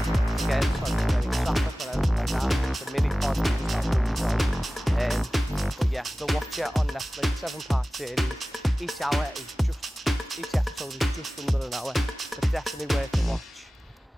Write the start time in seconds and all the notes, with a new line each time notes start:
Already playing: downlifter
0.04 A1, closed hi-hat, shekere
0.14 kick, closed hi-hat, shekere
0.28 closed hi-hat, shekere
0.38 A1, open hi-hat, shekere
0.51 closed hi-hat, shekere
0.62 kick, snare, closed hi-hat, shekere
0.75 cross-stick, closed hi-hat, shekere
0.85 A1, open hi-hat, shekere
0.98 cross-stick, closed hi-hat, shekere
1.09 kick, snare, closed hi-hat, shekere
1.21 B1, closed hi-hat, shekere
1.33 cross-stick, open hi-hat, shekere
1.46 A1, closed hi-hat, shekere
1.55 kick, snare, closed hi-hat, shekere
1.69 closed hi-hat, shekere
1.80 open hi-hat, shekere
1.92 G1, closed hi-hat, shekere
2.03 A1, kick, closed hi-hat, shekere
2.16 closed hi-hat, shekere
2.27 A1, open hi-hat, shekere
2.40 C2, closed hi-hat, shekere
2.51 kick, snare, closed hi-hat, shekere
2.64 cross-stick, closed hi-hat, shekere
2.74 open hi-hat, shekere
2.87 cross-stick, closed hi-hat, shekere
2.98 G1, kick, closed hi-hat, shekere
3.11 cross-stick, closed hi-hat, shekere
3.21 open hi-hat, shekere
3.35 A1, closed hi-hat, shekere
3.45 kick, snare, closed hi-hat, shekere
3.58 A1, closed hi-hat, shekere
3.68 open hi-hat, shekere
3.82 A1, closed hi-hat, shekere
3.92 kick, closed hi-hat, shekere
4.06 closed hi-hat, shekere
4.16 A1, open hi-hat, shekere
4.29 closed hi-hat, shekere
4.40 kick, snare, closed hi-hat, shekere
4.53 cross-stick, closed hi-hat, shekere
4.63 open hi-hat, shekere
4.76 cross-stick, closed hi-hat, shekere
4.86 A1, kick, snare, closed hi-hat, shekere
5.00 closed hi-hat, shekere
5.10 cross-stick, open hi-hat, shekere
5.24 closed hi-hat, shekere
5.34 kick, snare, closed hi-hat, shekere
5.47 G1, closed hi-hat, shekere
5.58 open hi-hat, shekere
5.71 closed hi-hat, shekere
5.81 kick, closed hi-hat, shekere
5.94 closed hi-hat, shekere
6.05 open hi-hat, shekere
6.18 closed hi-hat, shekere
6.28 kick, snare, closed hi-hat, shekere
6.42 cross-stick, closed hi-hat, shekere
6.52 open hi-hat, shekere
6.65 cross-stick, closed hi-hat, shekere
6.76 kick, closed hi-hat, shekere
6.89 cross-stick, closed hi-hat, shekere
7.00 open hi-hat, shekere
7.13 closed hi-hat, shekere
7.23 kick, snare, closed hi-hat
7.36 closed hi-hat, shekere
7.47 open hi-hat, shekere
7.60 closed hi-hat, shekere
7.70 kick, closed hi-hat, shekere
7.84 closed hi-hat, shekere
7.94 open hi-hat, shekere
8.07 closed hi-hat, shekere
8.18 kick, snare, closed hi-hat, shekere
8.30 cross-stick, closed hi-hat, shekere
8.41 open hi-hat, shekere
8.54 cross-stick, closed hi-hat, shekere
8.65 kick, snare, closed hi-hat, shekere
8.78 closed hi-hat, shekere
8.88 cross-stick, open hi-hat, shekere
9.02 closed hi-hat, shekere
9.12 kick, snare, closed hi-hat, shekere
9.25 closed hi-hat, shekere
9.35 open hi-hat, shekere
9.48 closed hi-hat, shekere
9.59 kick, closed hi-hat, shekere
9.72 closed hi-hat, shekere
9.83 open hi-hat, shekere
9.96 closed hi-hat, shekere
10.07 kick, snare, closed hi-hat, shekere
10.20 cross-stick, closed hi-hat, shekere
10.30 open hi-hat, shekere
10.43 cross-stick, closed hi-hat, shekere
10.54 kick, closed hi-hat, shekere
10.67 cross-stick, closed hi-hat, shekere
10.77 open hi-hat, shekere
10.90 closed hi-hat, shekere
11.01 kick, snare, closed hi-hat, shekere
11.14 closed hi-hat, shekere
11.24 open hi-hat, shekere
11.38 closed hi-hat, shekere
11.48 kick, closed hi-hat, shekere
11.61 closed hi-hat, shekere
11.72 open hi-hat, shekere
11.85 closed hi-hat, shekere
11.95 kick, snare, closed hi-hat, shekere
12.09 cross-stick, closed hi-hat, shekere
12.19 open hi-hat, shekere
12.32 cross-stick, closed hi-hat, shekere
12.42 kick, snare, closed hi-hat, shekere
12.56 closed hi-hat, shekere
12.66 cross-stick, open hi-hat, shekere
12.80 closed hi-hat, shekere
12.90 kick, snare, closed hi-hat, shekere
13.03 closed hi-hat, shekere
13.14 A1, kick, crash, shekere
13.27 shekere